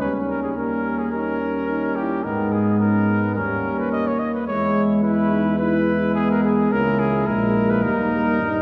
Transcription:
0.00 2.25 D#2 soft
0.00 0.57 G3 soft
0.00 0.59 C#4 soft
0.00 0.57 C#4 soft
0.00 0.13 B4 medium
0.29 0.43 A#4 medium
0.43 0.50 G#4 soft
0.57 1.12 G3 soft
0.57 1.13 A#3 soft
0.57 1.12 C#4 soft
0.57 1.00 A#4 medium
0.99 1.12 G#4 soft
1.12 2.26 G3 soft
1.12 2.26 C#4 soft
1.12 1.41 D#4 soft
1.12 1.98 A#4 medium
1.41 1.69 C#4 soft
1.69 1.99 D#4 soft
1.96 2.24 E4 soft
1.96 2.25 G4 medium
2.24 3.38 G#2 soft
2.24 3.38 G#3 soft
2.24 3.38 B3 soft
2.24 2.79 D#4 soft
2.24 2.54 A#4 medium
2.53 2.80 G#4 medium
2.80 3.08 C#4 soft
2.80 3.35 A#4 medium
3.09 3.36 B3 soft
3.35 4.20 D#2 soft
3.35 4.20 G3 soft
3.35 4.49 A#3 soft
3.35 4.20 C#4 soft
3.35 3.77 A#4 medium
3.80 3.91 B4 medium
3.92 4.09 D#5 medium
4.07 4.21 C#5 medium
4.19 4.33 D#5 medium
4.35 4.47 B4 medium
4.47 6.68 E2 soft
4.47 5.05 G#3 soft
4.47 4.99 G#3 soft
4.47 5.00 E4 soft
4.47 4.83 C#5 medium
5.03 5.58 G#3 soft
5.03 5.58 E4 medium
5.03 5.32 E4 medium
5.03 5.55 B4 medium
5.31 5.58 D#4 medium
5.59 6.70 G#3 medium
5.59 5.95 E4 medium
5.59 6.69 E4 medium
5.59 6.14 B4 medium
6.15 6.73 B3 medium
6.15 6.29 G#4 medium
6.31 6.44 A#4 medium
6.44 6.74 G#4 medium
6.71 7.24 C#2 medium
6.71 7.24 A#3 medium
6.71 7.26 C#4 medium
6.71 7.85 E4 medium
6.71 7.01 A#4 medium
6.99 7.28 G#4 medium
7.27 7.86 A#1 medium
7.27 7.86 G#3 medium
7.27 8.38 A#3 medium
7.27 7.72 A#4 medium
7.70 7.85 B4 medium
7.83 8.42 D#2 medium
7.83 8.12 G3 medium
7.83 8.62 D#4 medium
7.83 8.62 A#4 medium
8.13 8.62 G3 medium
8.41 8.62 G2 medium
8.41 8.62 D#4 medium

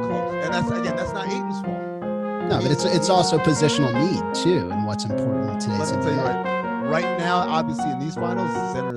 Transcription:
0.00 0.31 B4 medium
0.10 0.25 F3 medium
0.10 0.25 F4 medium
0.10 0.26 F5 medium
0.29 0.45 F3 medium
0.29 0.45 F4 medium
0.29 0.50 C5 loud
0.29 0.45 F5 medium
0.49 0.80 A#3 medium
0.49 0.69 A#4 medium
0.49 0.80 A#4 medium
0.49 0.80 D5 medium
0.68 0.88 D5 loud
0.86 1.18 E3 medium
0.86 1.18 E4 medium
0.86 1.09 C5 medium
0.86 1.18 E5 medium
1.07 1.64 A#4 medium
1.25 1.56 G3 medium
1.25 1.56 G4 medium
1.25 1.57 A#4 medium
1.64 1.95 F3 medium
1.64 1.95 F4 medium
1.64 1.95 F5 medium
2.02 2.33 G#3 medium
2.02 2.33 G#4 medium
2.02 2.33 C5 medium
2.21 2.56 G#4 medium
2.40 2.71 F3 medium
2.40 2.72 F4 medium
2.40 2.72 F5 medium
2.60 3.32 A#4 medium
2.78 3.10 G#3 medium
2.78 3.10 G#4 medium
2.78 3.10 C5 medium
3.17 3.32 F#3 medium
3.17 3.33 F#4 medium
3.17 3.33 F#5 medium
3.36 3.52 F#3 medium
3.36 3.52 F#4 medium
3.36 3.57 C5 loud
3.36 3.52 F#5 medium
3.55 3.87 A#3 medium
3.55 3.87 A#4 medium
3.55 3.76 A#4 medium
3.55 3.87 C#5 medium
3.74 3.93 C#5 loud
3.94 4.25 G#3 medium
3.94 4.25 G#4 medium
3.94 4.03 C5 medium
3.94 4.25 G#5 medium
4.15 4.67 A#4 medium
4.31 4.63 C4 medium
4.31 4.63 C5 medium
4.31 4.63 D#5 medium
4.70 5.02 G#3 medium
4.70 5.02 G#4 medium
4.70 5.02 G#5 medium
5.10 5.41 C3 medium
5.10 5.41 C5 medium
5.10 5.41 C#5 medium
5.31 5.65 G#4 medium
5.48 5.79 G#3 medium
5.48 5.79 G#4 medium
5.48 5.79 G#5 medium
5.69 6.40 A#4 medium
5.87 6.18 C3 medium
5.87 6.18 C5 medium
5.87 6.18 C#5 medium
6.25 6.40 F#3 medium
6.25 6.40 F#4 medium
6.25 6.40 F#5 medium
6.44 6.59 F#3 medium
6.44 6.60 F#4 medium
6.44 6.61 C5 loud
6.44 6.60 F#5 medium
6.62 6.94 A#3 medium
6.62 6.83 A#4 medium
6.62 6.94 A#4 medium
6.62 6.95 C#5 medium
6.82 7.00 C#5 medium
7.01 7.32 F#3 medium
7.01 7.33 F#4 medium
7.01 7.19 C5 loud
7.01 7.33 F#5 medium
7.20 7.74 A#4 medium
7.40 7.71 A#3 medium
7.40 7.71 A#4 medium
7.40 7.71 C#5 medium
7.78 8.09 F#3 medium
7.78 8.09 F#4 medium
7.78 8.10 F#5 loud
8.16 8.47 A#2 medium
8.16 8.48 A#4 medium
8.16 8.48 B4 medium
8.35 8.71 A#4 medium
8.55 8.86 F#3 medium
8.55 8.86 F#4 medium
8.55 8.86 F#5 medium
8.75 8.90 B4 medium

